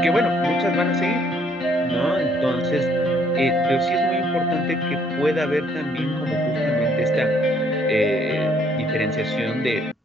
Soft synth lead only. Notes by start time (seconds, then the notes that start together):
Already playing: F5
1.63 D#5
1.92 D5
2.50 C5
3.38 F5
6.30 D#5
6.59 D5
6.88 C5
8.03 D#5